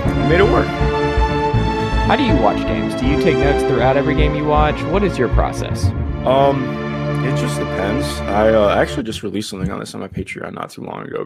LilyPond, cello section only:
\new Staff \with { instrumentName = "Cello section" } { \clef bass \time 6/8 \key d \minor \tempo 4. = 80 d16 d16 d16 d16 d16 d16 d16 r16 d16 d16 d16 d16 | a,16 a,16 a,16 a,16 a,16 a,16 a,16 r16 a,16 a,16 a,16 a,16 | c16 c16 c16 c16 c16 c16 c16 r16 c16 c16 c16 c16 | bes,16 bes,16 bes,16 bes,16 bes,16 bes,16 bes,16 r16 bes,16 bes,16 bes,16 bes,16 |
d2.~ | d2. | }